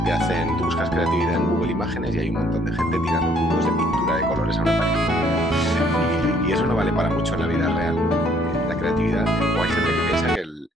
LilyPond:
<<
  \new Staff \with { instrumentName = "Grand piano" } { \time 4/4 \key a \major \tempo 4 = 209 gis''8 fis''8 a''8 b''8 cis'''8 e''8 gis''8 b''8 | a''2. r4 | r4. c'''8 cis'''8 a''8 fis''8 gis''8 | a''8 b''8 cis'''8 bes''8 b''8 e''8 r4 |
<e e' e''>8 <cis' cis'' cis'''>4 <gis gis' gis''>8 <cis cis' cis''>8 <gis gis' gis''>4 <a a' a''>8 | <d d' d''>8 <b b' b''>4 <d d' d''>4 <a a' a''>4 <gis gis' gis''>8 | <e e' e''>8 <cis' cis'' cis'''>4 <gis gis' gis''>8 <cis cis' cis''>8 <gis gis' gis''>4 <a a' a''>8 | <d d' d''>8 <b b' b''>4 <d d' d''>4 <a a' a''>4 <gis gis' gis''>8 |
<e e' e''>8 <cis' cis'' cis'''>4 <gis gis' gis''>8 <cis cis' cis''>8 <gis gis' gis''>4 <a a' a''>8 | }
  \new Staff \with { instrumentName = "Grand piano" } { \time 4/4 \key a \major r8 <gis b cis'>2.~ <gis b cis'>8 | r8 <fis a d'>8 r2. | <gis b cis'>8 r2. r8 | <fis a d'>8 r2. r8 |
r1 | r1 | r1 | r1 |
r1 | }
  \new Staff \with { instrumentName = "Tenor saxophone" } { \time 4/4 \key a \major r1 | r1 | r1 | r1 |
e'8 e'8 gis'8 fis'8 e'4 cis'8 d'8~ | d'2~ d'8 r4. | r1 | r1 |
gis'8 gis'8 b'8 a'8 gis'4 e'8 fis'8 | }
  \new Staff \with { instrumentName = "Fingered electric bass" } { \clef bass \time 4/4 \key a \major a,,4. e,4. e,4~ | e,4. b,,4. a,,4~ | a,,4. e,4. e,4~ | e,4. b,,4. a,,4~ |
a,,4. e,4. e,4~ | e,4. b,,4. a,,4~ | a,,4. e,4. e,4~ | e,4. b,,4. a,,4~ |
a,,4. e,4. e,4 | }
>>